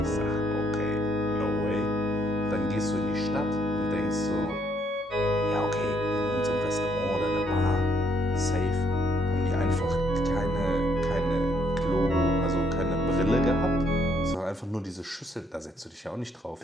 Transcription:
<<
  \new Staff \with { instrumentName = "Pipe organ" } { \time 4/4 \key gis \minor \tempo 4 = 51 << { <gis, gis b dis' gis'>2.~ <gis, gis b dis' gis'>8 cis''8 | <gis' b' dis''>2 <dis' fis' ais'>2 | b'2 <cis' e' ais'>4 <cis' e' gis'>8 cis''8 | } \\ { r1 | gis,16 dis'16 gis16 dis'16 b16 dis'16 gis16 dis'16 fis,16 dis'16 ais16 dis'16 ais16 dis'16 ais16 dis'16 | e,16 cis'16 gis16 cis'16 gis'16 cis'16 gis16 cis'16 e,16 cis'16 gis16 cis'16 ais16 cis'16 gis16 cis'16 | } >> }
  \new Staff \with { instrumentName = "Pipe organ" } { \clef bass \time 4/4 \key gis \minor gis,,2.~ gis,,8 r8 | gis,,2 fis,,2 | e,,2 e,,2 | }
>>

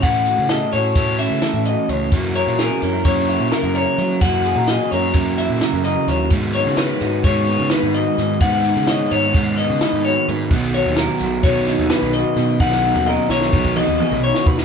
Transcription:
<<
  \new Staff \with { instrumentName = "Clean electric guitar" } { \time 9/8 \key b \major \tempo 4. = 86 fis''4 dis''8 cis''4 e''4 dis''8 cis''8 | r8 cis''8 ais'4 cis''4 ais'8 cis''4 | fis''4 dis''8 cis''4 e''4 dis''8 cis''8 | r8 cis''8 b'4 cis''4 b'8 dis''4 |
fis''4 dis''8 cis''4 dis''4 cis''8 b'8 | r8 cis''8 r4 cis''4 b'8 dis''4 | fis''4 dis''8 cis''4 dis''4 cis''8 b'8 | }
  \new Staff \with { instrumentName = "Clean electric guitar" } { \time 9/8 \key b \major << { r8 fis'8 a'8 fis'4 cis'8 a'8 fis'4 | r8 ais'8 gis'8 ais'4 e'8 ais'8 ais'4 | r8 gis'16 ais'16 gis'8 ais'4 e'8 ais'8 ais'4 | r8 dis'16 fis'16 cis''8 fis'4 b8 b'8 fis'4 |
r8 dis'16 fis'16 cis''8 dis'16 fis'8. b8 b'8 fis'4 | r8 fis'8 ais'8 fis'4 dis'8 b'8 fis'4 | r8 dis'16 fis'16 ais'8 fis'4 dis'8 gis'16 b'16 dis'16 fis'8. | } \\ { r4. a4. e4 a,8 | fis4. cis'4. cis4 fis8 | fis4. cis'4. cis4 fis8 | gis,4. gis4. dis4 gis,8 |
gis,4. gis4. dis4 gis,8 | b,4. fis4. b,4 b,8 | b,4. fis4. b,4 b,8 | } >> }
  \new Staff \with { instrumentName = "Overdriven electric guitar" } { \clef bass \time 9/8 \key b \major <a, e a cis' e'>2 <a, e a cis' e'>2~ <a, e a cis' e'>8 | <fis, cis e ais e'>2 <fis, cis e ais e'>2~ <fis, cis e ais e'>8 | <fis, cis e ais e'>2 <fis, cis e ais e'>2~ <fis, cis e ais e'>8 | <gis, dis gis b dis'>2 <gis, dis gis b dis'>2~ <gis, dis gis b dis'>8 |
<gis, dis gis b dis'>2 <gis, dis gis b dis'>2~ <gis, dis gis b dis'>8 | <b, dis fis b dis'>2 <b, dis fis b dis'>2~ <b, dis fis b dis'>8 | <b, dis fis b dis'>2 <b, dis fis b dis'>2~ <b, dis fis b dis'>8 | }
  \new Staff \with { instrumentName = "Picked electric bass" } { \clef bass \time 9/8 \key b \major a,8. cis8 r16 a,8 a,8. cis16 r16 a,8 r16 cis,8 | fis,8. ais,8 r16 fis,8 fis,8. ais,16 r16 fis,8 r16 fis8 | fis,8. ais,8 r16 fis,8 fis,8. ais,16 r16 fis,8 r16 dis,8 | gis,8. cis8 r16 gis,8 gis,8. cis16 r16 gis,8 r16 gis,8 |
gis,8. cis8 r16 gis,8 gis,8. cis16 r16 gis,8 r16 gis,8 | b,,8. dis,8 r16 b,,8 b,,8. dis,16 r16 b,,8 r16 b,8 | b,,8. dis,8 r16 b,,8 b,,8. dis,16 r16 b,,8 r16 dis,8 | }
  \new DrumStaff \with { instrumentName = "Drums" } \drummode { \time 9/8 <hh bd>8 hh8 <hh sn>8 <hh sn>8 <hh bd sn>8 hh8 <hh sn>8 hh8 hh8 | <hh bd>8 hh8 <hh sn>8 hh8 <hh bd>8 hh8 <hh sn>8 hh8 hh8 | <hh bd>8 hh8 <hh sn>8 hh8 <hh bd>8 hh8 <hh sn>8 hh8 <hh sn>8 | <hh bd>8 hh8 <hh sn>8 <hh sn>8 <hh bd>8 hh8 <hh sn>8 hh8 <hh sn>8 |
<hh bd>8 hh8 <hh sn>8 hh8 <hh bd>8 hh8 <hh sn>8 hh8 hh8 | <hh bd>8 hh8 <hh sn>8 hh8 <hh bd sn>8 <hh sn>8 <hh sn>8 hh8 <hh sn>8 | bd16 sn8 tommh16 tommh8 sn16 sn16 bd16 bd16 toml8 toml16 tomfh8 sn16 bd16 sn16 | }
>>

